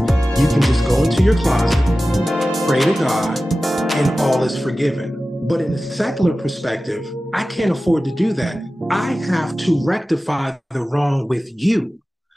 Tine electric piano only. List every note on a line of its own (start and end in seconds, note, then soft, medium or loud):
0.07 1.41 D#3 medium
0.07 1.42 F#3 medium
0.07 1.42 A#3 medium
0.07 1.42 C#4 medium
0.07 1.42 F4 loud
1.44 2.23 D#3 medium
1.44 2.24 F#3 medium
1.44 2.24 A#3 medium
1.44 2.24 C#4 medium
1.44 2.24 F4 loud
2.26 3.60 D#3 medium
2.26 3.60 F3 medium
2.26 3.61 A3 medium
2.26 3.61 C4 medium
2.26 3.61 F4 loud
3.63 4.14 D#3 medium
3.63 4.15 F3 medium
3.63 4.15 A3 medium
3.63 4.15 C4 medium
3.63 4.15 F4 loud
4.18 4.42 D#3 medium
4.18 4.42 F3 medium
4.18 4.42 A3 medium
4.18 4.42 C4 medium
4.18 4.42 D#4 medium
4.44 8.79 C3 medium
4.44 8.78 C#3 medium
4.44 8.78 G#3 medium
4.44 8.79 A#3 medium
8.80 9.88 A#2 medium
8.80 9.88 D#3 medium
8.80 9.88 F#3 medium
8.80 9.88 A#3 medium
8.80 9.88 C#4 medium
8.80 9.88 F4 medium